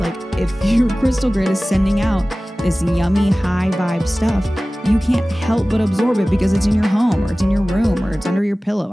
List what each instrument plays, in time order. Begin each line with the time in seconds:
Already playing: clean electric guitar F#3 C#4, analog synth pad A4 C#5 F#5 C#6, impact
0.04 clean electric guitar A3, synth pluck F#4, cross-stick, clap, shaker
0.20 shaker
0.32 808-style bass F#1, synth stab A3 C#4 F#4 A4, clean electric guitar C#4, kick, closed hi-hat, shaker
0.48 shaker
0.61 808-style bass E1, clean electric guitar E3, soft synth lead C#5, analog synth pad E5, shaker
0.77 shaker
0.89 synth stab A3 C#4 E4 A4, clean electric guitar C#4, closed hi-hat, shaker
1.05 808-style bass F#1, soft synth lead B4, kick, shaker
1.18 clean electric guitar A3, cross-stick, shaker
1.34 shaker
1.45 synth stab A3 C#4 E4 A4, clean electric guitar C#4, soft synth lead C#5, cross-stick, closed hi-hat, shaker
1.62 soft synth lead D5, cross-stick, shaker
1.74 808-style bass E1, clean electric guitar A3, soft synth lead C#5, kick, shaker
1.90 shaker
2.02 synth stab A3 C#4 E4 A4, clean electric guitar C#4, kick, closed hi-hat, shaker
2.19 808-style bass E1, shaker
2.31 clean electric guitar A3, cross-stick, clap, shaker
2.47 shaker
2.58 808-style bass C#2, synth stab A3 C#4 E4 A4, clean electric guitar C#4, soft synth lead C#5, kick, closed hi-hat, shaker
2.75 shaker
2.87 808-style bass D2, clean electric guitar D3, analog synth pad A4 D5 F#5 D6, soft synth lead C#5, kick, shaker
3.03 shaker
3.15 synth stab A3 D4 F#4 A4, clean electric guitar D4, closed hi-hat, shaker
3.32 808-style bass E2, soft synth lead B4, kick, shaker
3.44 clean electric guitar A3, cross-stick, shaker
3.60 shaker
3.72 synth stab A3 D4 F#4 B4, clean electric guitar D4, soft synth lead C#5, closed hi-hat, shaker
3.88 soft synth lead D5, shaker
4.01 808-style bass D2, clean electric guitar A3, synth pluck B4, kick, shaker
4.16 synth pluck A4, shaker
4.28 synth stab A3 D4 F#4 A4, clean electric guitar D4, kick, closed hi-hat, shaker
4.44 808-style bass D2, synth pluck F#4, shaker
4.57 clean electric guitar A3, synth pluck D4, cross-stick, clap, shaker
4.73 shaker
4.85 808-style bass D2, synth stab A3 D4 F#4 A4, clean electric guitar D4, kick, closed hi-hat, shaker
5.01 shaker
5.14 808-style bass E2, clean electric guitar E3, analog synth pad B4 E5 G5, soft synth lead C#5, shaker
5.30 shaker
5.42 synth stab B3 D4 E4 G4, clean electric guitar D4, closed hi-hat, shaker
5.58 808-style bass F#2, soft synth lead B4, kick, shaker
5.70 clean electric guitar B3, cross-stick, shaker
5.86 shaker
5.98 synth stab B3 D4 E4 A4, clean electric guitar D4, soft synth lead B4, cross-stick, closed hi-hat, shaker
6.15 soft synth lead A4, shaker
6.27 808-style bass E2, clean electric guitar B3, soft synth lead B4, kick, shaker
6.43 shaker
6.55 synth stab B3 D4 E4 F#4, clean electric guitar D4, kick, closed hi-hat, shaker
6.71 808-style bass E2, shaker
6.84 clean electric guitar B3, cross-stick, clap, shaker
7.00 shaker
7.11 808-style bass E2, synth stab B3 D4 E4 G4, clean electric guitar D4, soft synth lead B4, kick, closed hi-hat, shaker
7.28 shaker
7.40 808-style bass F#1, clean electric guitar F#3, analog synth pad A4 C#5 F#5 C#6, soft synth lead C#5, kick, shaker
7.56 shaker
7.68 synth stab A3 C#4 F#4 A4, clean electric guitar C#4, closed hi-hat, shaker
7.84 808-style bass G1, soft synth lead B4, kick, shaker
7.97 clean electric guitar A3, cross-stick, shaker
8.13 shaker
8.24 synth stab A3 C#4 F#4 A4, clean electric guitar C#4, soft synth lead C#5, closed hi-hat, shaker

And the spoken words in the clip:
Like if your crystal grid is sending out this yummy high vibe stuff, you can't help but absorb it because it's in your home or it's in your room or it's under your pillow.